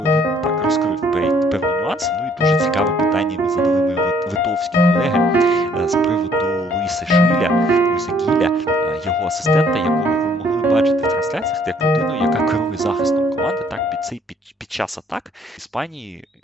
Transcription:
X:1
M:6/4
L:1/8
Q:1/4=153
K:Fm
V:1 name="Grand piano"
e z A z4 z e z f z | e z A z4 z e z f z | e z G z4 z e z f z | e z G z4 z e z f z |
e z G z4 z e z f z | e z G z4 z e z f z |]
V:2 name="Grand piano"
z C z E z F D z B z3 | z C z E z F D z B z3 | z C z F z G E z B z3 | z C z F z G E z B z3 |
z C z E z F D z B z3 | z C z E z F D z B z3 |]
V:3 name="Bass clarinet" clef=bass
E, z8 z3 | E, z8 z3 | F, z B, z8 z | F, z B, z8 z |
E, z B, z8 z | E, z B, z8 z |]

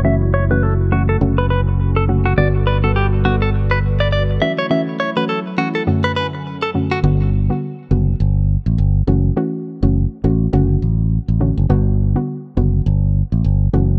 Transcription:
X:1
M:4/4
L:1/16
Q:"Swing 16ths" 1/4=103
K:Glyd
V:1 name="Clean electric guitar"
e z c B A z F A z B B z2 A z F | d z B A G z F A z B z d d z e c | e z c B A z F A z B B z2 A z F | z16 |
z16 | z16 |]
V:2 name="Analog synth pad"
[A,EF]8 [D,CF]8 | [G,AB]12- [G,AB]2 [F,A,E]2- | [F,A,E]8 [F,,D,C]8 | z16 |
z16 | z16 |]
V:3 name="Synth pluck"
[E,A,CF]3 [E,A,CF] z2 [E,A,CF] z [D,A,CF]6 [D,A,CF] z | [D,G,B,F]3 [D,G,B,F] z2 [D,G,B,F] z6 z [E,A,CF] z | [E,A,CF]3 [E,A,CF] z2 [E,A,CF] z [F,,D,A,CF]6 [F,,D,A,CF] z | [D,G,B,F]3 [D,G,B,F] z2 [D,G,B,F] z6 z [E,A,CF] z |
[E,A,CF]3 [E,A,CF] z2 [E,A,CF] z [D,A,CF]6 [D,A,CF] z | [D,G,B,F]3 [D,G,B,F] z2 [D,G,B,F] z6 z [E,A,CF] z |]
V:4 name="Fingered electric bass" clef=bass
F,,,8 F,,,8 | G,,,12- G,,,2 z2 | z16 | G,,,4 z2 F,,,2 G,,,3 A,,, G,,,2 F,,,2 |
z3 F,,,2 z A,,,2 F,,,2 A,,,3 A,,,2 F,,, | G,,,4 z2 F,,,2 G,,,3 A,,, G,,,2 F,,,2 |]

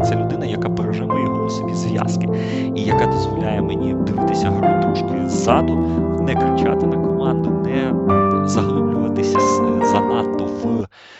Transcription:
X:1
M:3/4
L:1/16
Q:1/4=68
K:Cmix
V:1 name="Grand piano"
[Ff]4 [cc']6 z2 | [Aa]6 [Gg]2 [Ff]4 | [Ee]4 [Gg]6 z2 | [K:Gm] [dd']6 [cc']2 [Bb]4 |]
V:2 name="Grand piano" clef=bass
A,,, A,, F, A, C A, F, A,, F, A, C A, | C,, G,, E, G, C G, E, G,, E, G, C G, | E,, E, G, E, C G, E, G, E, G, C G, | [K:Gm] G,, D, G, B, D G D B, D G D B, |]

